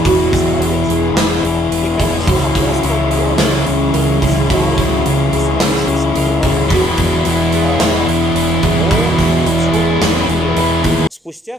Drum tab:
HH |oooooooo|oooooooo|oooooooo|oooooooo|
SD |----o---|-o--o---|-o--o---|----o---|
BD |oo-----o|oo-----o|oo-----o|oo-----o|

HH |oooooooo|
SD |-o--o---|
BD |oo-----o|